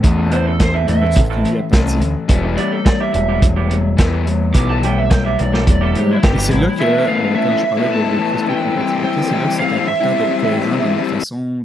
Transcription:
<<
  \new Staff \with { instrumentName = "Lead electric guitar" } { \time 4/4 \key e \phrygian \tempo 4 = 107 r8 c''16 a'16 c''16 e''16 e''8 r2 | r8 d''16 a'16 d''16 e''16 e''8 r2 | d'''16 a''16 g''16 e''16 g''16 e''16 d''16 a'16 d''16 a'16 g'16 e'16 g'8 e'8 | e''8 f''8 e''4 a''4 g''4 |
g''4 f''8 e''2 r8 | }
  \new Staff \with { instrumentName = "String machine" } { \time 4/4 \key e \phrygian << { r1 | r1 | r1 | <a' b' b''>2.~ <a' b' b''>8 <e g' c'' c'''>8~ |
<e g' c'' c'''>1 | } \\ { r1 | r1 | r1 | e''1~ |
e''1 | } >> }
  \new Staff \with { instrumentName = "Clean electric guitar" } { \time 4/4 \key e \phrygian r8 <e c' e' a'>16 r8 <e c' e' a'>16 r16 <e c' e' a'>16 r16 <e c' e' a'>16 r4. | r8 <g b e' g'>16 r8 <g b e' g'>16 r16 <g b e' g'>16 r16 <g b e' g'>16 r4. | r8 <g b e' g'>16 r8 <g b e' g'>16 r16 <g b e' g'>16 r16 <g b e' g'>16 r4. | r1 |
r1 | }
  \new Staff \with { instrumentName = "Overdriven electric guitar" } { \clef bass \time 4/4 \key e \phrygian <a, e a>8 <a, e>8 <a, e>8 <a, e>8 <a, e>8 <a, e>8 <a, e a>8 <a, e>8 | <e g b>8 <e g>8 <e g>8 <e g>8 <e g>8 <e g>8 <e g b>8 <e g>8 | <e g b>8 <e g>8 <e g>8 <e g>8 <e g>8 <e g>8 <e g b>8 <e g>8 | <e a b e'>8 <e a b e'>8 <e a b e'>16 <a b e'>8 <a b e'>8 <a b e'>16 <e a b e'>8 <e a b e'>16 <a b e'>16 <e g c' e'>8 |
<e g c' e'>8 <e g c' e'>8 <e g c' e'>16 <g c' e'>8 <g c' e'>8 <g c' e'>16 <e g c' e'>8 <e g c' e'>16 <g c' e'>16 <e g c' e'>8 | }
  \new Staff \with { instrumentName = "Picked electric bass" } { \clef bass \time 4/4 \key e \phrygian e,4. e,8 a,,8 r8 c,8 d,16 r16 | e,,8 r4 e,,8 e,,4 e,4 | b,,4. b,,8 e,,8 r8 g,,8 a,,16 r16 | r1 |
r1 | }
  \new DrumStaff \with { instrumentName = "Drums" } \drummode { \time 4/4 <hh bd>8 hh8 <hh bd sn>8 hh8 <hh bd>8 hh8 <hh bd sn>8 hh8 | <hh bd>8 hh8 <hh bd sn>8 hh8 <hh bd>8 hh8 <hh bd sn>8 hh8 | <hh bd>8 hh8 <hh bd sn>8 hh16 sn16 <hh bd>8 hh8 <hh bd sn>8 hh8 | r4 r4 r4 r4 |
r4 r4 r4 r4 | }
>>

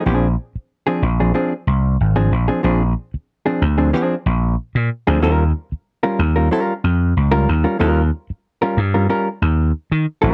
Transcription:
<<
  \new Staff \with { instrumentName = "Hollow-body jazz guitar" } { \time 4/4 \key bes \major \tempo 4 = 93 <f c' d' aes'>16 r4 <f c' d' aes'>16 r16 <f c' d' aes'>16 <f c' d' aes'>16 r4 <f c' d' aes'>16 r16 <f c' d' aes'>16 | <f c' d' aes'>16 r4 <f c' d' aes'>16 r16 <f c' d' aes'>16 <f c' d' aes'>16 r4. <f c' d' aes'>16 | <g des' f' bes'>16 r4 <g des' f' bes'>16 r16 <g des' f' bes'>16 <g des' f' bes'>16 r4 <g des' f' bes'>16 r16 <g des' f' bes'>16 | <g des' f' bes'>16 r4 <g des' f' bes'>16 r16 <g des' f' bes'>16 <g des' f' bes'>16 r4. <g des' f' bes'>16 | }
  \new Staff \with { instrumentName = "Slap bass" } { \clef bass \time 4/4 \key bes \major bes,,8 r4 bes,,8 r8 c,8 aes,,8 bes,,16 r16 | bes,,8 r4 d,8 r8 bes,,8 r16 bes,16 r16 d,16 | ees,8 r4 ees,8 r8 f,8 des,8 ees,16 r16 | ees,8 r4 g,8 r8 ees,8 r16 ees16 r16 a,,16 | }
>>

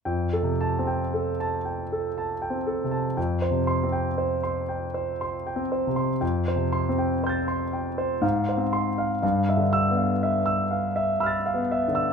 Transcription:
<<
  \new Staff \with { instrumentName = "Grand piano" } { \time 3/4 \key f \lydian \tempo 4 = 60 << { r8 a''8 r2 | r8 c'''8 r2 | r8 c'''8 <c''' g''' a'''>4 r8 c'''8 | r8 e'''8 r4 <b'' f''' a'''>4 | } \\ { g''16 a'8 g''16 a'16 a''16 g''16 a'16 a''16 g''16 a'16 a''16 | g''16 c''8 g''16 c''16 c'''16 g''16 c''16 c'''16 g''16 c''16 c'''16 | g''16 c''8 g''16 c''16 c'''16 g''16 c''16 f''16 c''8 f''16 | f''16 e''8 f''16 e''16 e'''16 f''16 e''16 e'''16 f''16 e''16 e'''16 | } >> }
  \new Staff \with { instrumentName = "Grand piano" } { \clef bass \time 3/4 \key f \lydian \tuplet 3/2 { f,8 c8 c'8 } r4 \tuplet 3/2 { r8 c'8 c8 } | \tuplet 3/2 { f,8 c8 c'8 } r4 \tuplet 3/2 { r8 c'8 c8 } | \tuplet 3/2 { f,8 c8 c'8 } r4 \tuplet 3/2 { aes,8 c'4 } | \tuplet 3/2 { g,8 d8 b8 } r4 \tuplet 3/2 { r8 b8 d8 } | }
>>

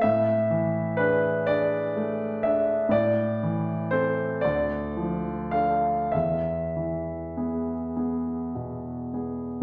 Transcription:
<<
  \new Staff \with { instrumentName = "Grand piano" } { \time 6/8 \key e \phrygian \tempo 4. = 39 e''4 b'8 d''4 e''8 | d''4 c''8 d''4 f''8 | e''2~ e''8 r8 | }
  \new Staff \with { instrumentName = "Grand piano" } { \time 6/8 \key e \phrygian a,8 e8 <d' gis'>8 <d' gis'>8 a8 <d' gis'>8 | a,8 e8 <c' a'>8 d,8 f8 <d' a'>8 | e,8 e8 <b gis'>8 <b gis'>8 b,8 <b gis'>8 | }
>>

